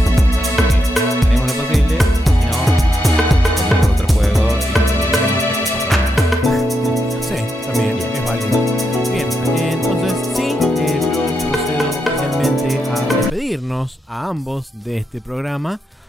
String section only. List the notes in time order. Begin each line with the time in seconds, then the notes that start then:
Already playing: B3 A4 C#5 E5
2.27 E3 D#4 G#4 F#5
4.09 C3 A3 D5 E5
6.44 B2 A3 C#5 E5
10.61 E2 D#4 G#4 F#5
12.44 C3 A3 E4 D5